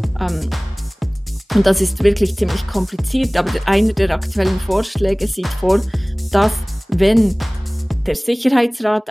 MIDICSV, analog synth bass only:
0, 0, Header, 1, 2, 480
1, 0, Start_track
1, 0, Tempo, 491803
1, 35, Time_signature, 4, 2, 24, 8
1, 7952, End_track
2, 0, Start_track
2, 0, Title_t, "Analog synth bass"
2, 0, Program_c, 0, 38
2, 35, Note_on_c, 0, 38, 99
2, 357, Note_off_c, 0, 38, 0
2, 404, Note_on_c, 0, 38, 90
2, 715, Note_off_c, 0, 38, 0
2, 754, Note_on_c, 0, 33, 85
2, 855, Note_off_c, 0, 33, 0
2, 1234, Note_on_c, 0, 33, 83
2, 1335, Note_off_c, 0, 33, 0
2, 1715, Note_on_c, 0, 36, 81
2, 1905, Note_off_c, 0, 36, 0
2, 1955, Note_on_c, 0, 38, 104
2, 2277, Note_off_c, 0, 38, 0
2, 2325, Note_on_c, 0, 38, 89
2, 2635, Note_off_c, 0, 38, 0
2, 2675, Note_on_c, 0, 33, 81
2, 2775, Note_off_c, 0, 33, 0
2, 3155, Note_on_c, 0, 33, 84
2, 3255, Note_off_c, 0, 33, 0
2, 3636, Note_on_c, 0, 36, 79
2, 3825, Note_off_c, 0, 36, 0
2, 3875, Note_on_c, 0, 38, 101
2, 4198, Note_off_c, 0, 38, 0
2, 4245, Note_on_c, 0, 38, 88
2, 4555, Note_off_c, 0, 38, 0
2, 4595, Note_on_c, 0, 33, 82
2, 4695, Note_off_c, 0, 33, 0
2, 5075, Note_on_c, 0, 33, 80
2, 5175, Note_off_c, 0, 33, 0
2, 5555, Note_on_c, 0, 36, 79
2, 5745, Note_off_c, 0, 36, 0
2, 5795, Note_on_c, 0, 38, 100
2, 6117, Note_off_c, 0, 38, 0
2, 6164, Note_on_c, 0, 38, 91
2, 6475, Note_off_c, 0, 38, 0
2, 6515, Note_on_c, 0, 33, 84
2, 6615, Note_off_c, 0, 33, 0
2, 7124, Note_on_c, 0, 38, 81
2, 7675, Note_off_c, 0, 38, 0
2, 7715, Note_on_c, 0, 33, 101
2, 7952, Note_off_c, 0, 33, 0
2, 7952, End_track
0, 0, End_of_file